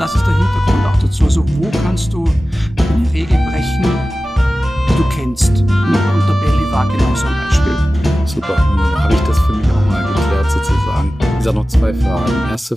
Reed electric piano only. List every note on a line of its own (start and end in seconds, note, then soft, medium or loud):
0.00 1.15 A3 medium
0.00 1.16 B3 medium
0.00 1.17 F4 medium
1.19 3.26 F#3 medium
1.19 3.27 C4 medium
1.19 3.28 E4 medium
3.30 5.37 A#3 medium
3.30 5.38 D4 medium
3.30 5.38 E4 medium
5.41 6.44 A3 medium
5.41 6.45 B3 medium
5.41 6.46 F4 medium
6.46 7.50 A#3 medium
6.46 7.51 D4 medium
6.46 7.51 E4 medium
7.50 9.58 F#3 medium
7.50 9.59 C4 medium
7.50 9.60 E4 medium
9.62 11.69 A3 medium
9.62 11.70 B3 medium
9.62 11.71 F4 medium
11.73 12.55 A#3 medium
11.73 12.55 D4 medium
11.73 12.55 E4 medium